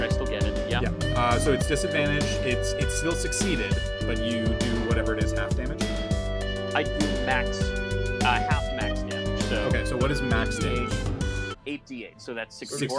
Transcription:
Already playing: tine electric piano G2 D#4 G4 C5 C#5 D5, string machine G3 C4 D#4, lead electric guitar D5
0.03 tine electric piano D5
0.11 fm bass G1, kick, closed hi-hat
0.26 closed hi-hat
0.41 fm bass G1, kick, snare, closed hi-hat
0.56 snare, closed hi-hat
0.71 fm bass G1, closed hi-hat, high tom
0.86 closed hi-hat, high tom
1.01 fm bass G1, lead electric guitar D#5, closed hi-hat, mid tom, tambourine
1.16 closed hi-hat, mid tom
1.31 fm bass F#1, floor tom, open hi-hat
1.46 closed hi-hat, floor tom
1.60 fm bass G1, tine electric piano G2 F#4 G4 B4 D5, string machine B3 F#5, lead electric guitar D5, kick, closed hi-hat
1.75 tine electric piano F#4 G4 B4 D5, closed hi-hat
1.91 closed hi-hat
2.06 fm bass G1, closed hi-hat
2.21 fm bass G1, lead electric guitar D5, snare, closed hi-hat, tambourine
2.36 closed hi-hat
2.50 fm bass G1, tine electric piano F#4 G4 B4 D5, closed hi-hat
2.66 closed hi-hat
2.81 fm bass G1, lead electric guitar B4, kick, closed hi-hat
2.96 closed hi-hat
3.11 fm bass G1, closed hi-hat
3.26 closed hi-hat
3.41 fm bass G1, lead electric guitar B4, snare, closed hi-hat, tambourine
3.56 closed hi-hat
3.71 fm bass F#1, lead electric guitar D5, kick, open hi-hat
3.86 closed hi-hat
4.00 fm bass G1, tine electric piano G2 E4 F#4 A4 D5, string machine F#3 A3 E4, closed hi-hat
4.16 closed hi-hat
4.31 closed hi-hat
4.45 fm bass G1, tine electric piano E4 F#4 A4 D5, kick, closed hi-hat
4.61 fm bass G1, snare, closed hi-hat, tambourine
4.75 tine electric piano E4 F4 A4 D5, closed hi-hat
4.82 tine electric piano F#4
4.91 fm bass G1, kick, closed hi-hat
5.06 closed hi-hat
5.21 fm bass G1, kick, closed hi-hat
5.36 closed hi-hat
5.51 fm bass G1, kick, closed hi-hat
5.66 closed hi-hat
5.81 fm bass G1, lead electric guitar E5, snare, closed hi-hat, tambourine
5.96 closed hi-hat
6.10 fm bass G1, tine electric piano G2 F#4 G4 B4 D5, string machine G3 B3 F#5, kick, open hi-hat
6.26 closed hi-hat
6.41 lead electric guitar D5, closed hi-hat
6.56 tine electric piano F#4 G4 B4 D5, closed hi-hat
6.71 closed hi-hat
6.86 fm bass G1, closed hi-hat
7.00 fm bass G1, lead electric guitar D5, snare, closed hi-hat, tambourine
7.16 closed hi-hat
7.31 fm bass G1, tine electric piano F#4 G4 B4 D5, closed hi-hat
7.46 closed hi-hat
7.61 fm bass G1, lead electric guitar B4, kick, closed hi-hat
7.76 closed hi-hat
7.91 fm bass G1, closed hi-hat
8.06 closed hi-hat
8.21 fm bass G1, lead electric guitar F#5, snare, closed hi-hat, tambourine
8.36 closed hi-hat
8.51 fm bass F#1, lead electric guitar E5, kick, open hi-hat
8.66 closed hi-hat
8.80 fm bass G1, tine electric piano G2 D#4 G4 C5 D#5, string machine G3 C4 D#4, lead electric guitar D#5, closed hi-hat
8.96 closed hi-hat
9.11 lead electric guitar D5, closed hi-hat
9.25 fm bass G1, tine electric piano D#4 G4 C5 D5, closed hi-hat
9.41 fm bass G1, lead electric guitar C5, snare, closed hi-hat, tambourine
9.55 tine electric piano D#4 G4 C5 D5, closed hi-hat
9.71 fm bass G1, kick, closed hi-hat
9.86 closed hi-hat
10.00 fm bass G1, tine electric piano G2 D4 G4 A4 B4, string machine B2 A3 G4, lead electric guitar B4, kick, closed hi-hat
10.16 closed hi-hat
10.31 fm bass G1, kick, closed hi-hat
10.46 closed hi-hat
10.61 fm bass G1, lead electric guitar A4, closed hi-hat, high tom, tambourine
10.76 closed hi-hat
10.91 fm bass F#1, lead electric guitar C5, mid tom, open hi-hat
11.06 closed hi-hat, floor tom
11.20 fm bass G1, tine electric piano G2 D4 F#4 G4 B4, lead electric guitar B4, kick, closed hi-hat, crash
11.36 closed hi-hat
11.51 lead electric guitar B4, closed hi-hat

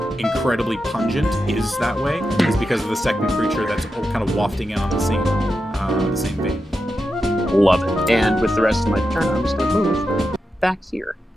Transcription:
Already playing: grand piano C4 D4 F4 A4
0.01 snare
0.10 upright bass C3, brush sweep, kick, snare
0.24 muted trumpet E5
0.34 upright bass E2, grand piano A#3 C4 E4 G4, kick, snare, hi-hat pedal
0.58 upright bass C2, muted trumpet C5, brush sweep, kick, snare
0.74 muted trumpet A#4, muted upright bass stroke
0.84 upright bass A#1, muted trumpet C5, kick, snare, hi-hat pedal
0.97 grand piano G#3 C4 D#4 F4, muted trumpet E5, snare
1.08 upright bass F1, brush sweep, kick, snare
1.23 muted trumpet C5, kick, ride
1.32 upright bass G1, hi-hat pedal
1.47 grand piano G#3 C4 D#4 G4, snare
1.57 upright bass G#1, muted trumpet G#4, brush sweep, kick, snare
1.72 muted trumpet C5, muted upright bass stroke
1.81 upright bass C2, kick, snare, hi-hat pedal
1.95 muted trumpet C5, snare
2.05 upright bass A#1, muted trumpet C#5, brush sweep, kick, snare
2.19 grand piano G#3 C4 C#4 F4, muted trumpet C5, muted upright bass stroke
2.30 upright bass G#1, kick, snare, hi-hat pedal
2.43 grand piano D#2 G3 A#3 C#4 F4, muted trumpet A#4
2.55 muted trumpet G4, brush sweep, kick, snare, crash
2.75 trombone A3, muted trumpet A4
2.79 trombone A#3, muted trumpet A#4, kick, snare, hi-hat pedal
2.94 snare
3.03 upright bass G#2, trombone C4, muted trumpet C5, brush sweep, kick, snare
3.18 grand piano A#3 C4 D#4 F4 G#4, trombone D#4, muted trumpet D#5
3.28 upright bass G2, trombone D#4, muted trumpet D#5, kick, snare, hi-hat pedal
3.43 grand piano A#3 C4 D#4 F4 G#4, muted upright bass stroke, snare
3.53 upright bass F2, trombone C4, muted trumpet C5, brush sweep, kick, snare
3.68 snare
3.77 upright bass D#2, kick, snare, hi-hat pedal
3.91 trombone A#3, muted trumpet A#4, muted upright bass stroke, snare
4.02 upright bass G1, brush sweep, kick, snare
4.27 upright bass A#1, grand piano G3 A#3 D4 F4 A4, kick, snare, hi-hat pedal
4.51 upright bass C2, brush sweep, kick, snare
4.64 muted upright bass stroke
4.74 upright bass E1, trombone G3, muted trumpet G4, kick, snare, hi-hat pedal
4.90 grand piano A3 C4 D4 F4 A4, snare
5.00 upright bass F1, trombone A3, muted trumpet A4, brush sweep, kick, snare
5.14 trombone C4, muted trumpet C5
5.25 upright bass G1, trombone C4, muted trumpet C5, kick, snare, hi-hat pedal
5.40 snare
5.49 upright bass A1, trombone A3, muted trumpet A4, brush sweep, kick, snare
5.74 upright bass B1, kick, snare, hi-hat pedal
5.88 trombone F#3, grand piano A#3 C4 D4 D#4 F#4, muted trumpet F#4, snare
5.99 upright bass C2, brush sweep, kick, snare
6.24 upright bass D2, kick, snare, hi-hat pedal
6.38 grand piano A3 B3 C#4 D#4 F#4
6.48 upright bass D#2, brush sweep, kick, snare
6.73 upright bass G#2, trombone B3, muted trumpet B4, kick, snare, hi-hat pedal
6.88 snare
6.97 upright bass A#2, trombone C#4, muted trumpet C#5, brush sweep, kick, snare
7.11 trombone F4, muted trumpet F5
7.21 upright bass G#2, trombone F4, muted trumpet F5, kick, snare, hi-hat pedal
7.37 grand piano G#3 C4 C#4 F4 A#4, snare
7.45 upright bass G2, trombone C#4, muted trumpet C#5, brush sweep, kick, snare
7.70 upright bass F2, trombone C#4, muted trumpet C#5, kick, snare, hi-hat pedal
7.86 grand piano F#3 C#4 D#4 F4 A#4, snare
7.95 upright bass D#2, trombone D#4, muted trumpet D#5, brush sweep, kick, snare
8.10 trombone F#4, muted trumpet F#5
8.18 upright bass A#1, grand piano F#3 C#4 D#4 F4 A#4, trombone F#4, muted trumpet F#5, kick, snare, hi-hat pedal
8.29 upright bass F#1
8.37 upright bass D#1, snare
8.44 upright bass G#1, trombone D#4, muted trumpet D#5, brush sweep, kick, snare
8.60 muted upright bass stroke
8.68 upright bass F#1, trombone A#3, muted trumpet A#4, kick, snare, hi-hat pedal
8.85 grand piano G#3 C#4 D#4 F4 C5, snare
8.94 upright bass C#2, trombone C4, muted trumpet C5, brush sweep, kick, snare
9.10 snare
9.17 upright bass C2, grand piano G#3 C#4 D#4 F4 C5, trombone C4, muted trumpet C5, kick, snare, hi-hat pedal
9.35 snare
9.42 upright bass C#2, trombone C#4, muted trumpet C#5, brush sweep, kick, snare
9.57 trombone D#4, muted trumpet D#5, snare, ride
9.69 upright bass F2, hi-hat pedal
9.83 grand piano G3 A#3 D4 F4 G4, trombone D4, muted trumpet D5, muted upright bass stroke, snare
9.94 upright bass G2, brush sweep, kick, snare
10.07 grand piano G3 A#3 D4 F4 A4, trombone C4, muted trumpet C5
10.18 upright bass D2, kick, snare, hi-hat pedal
10.33 trombone A#3, muted trumpet A#4

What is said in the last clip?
incredibly pungent is that way, is because of the second creature that's kind of wafting in on the same uh, the same vein. Love it. And with the rest of my turn, I'm just going to move back here.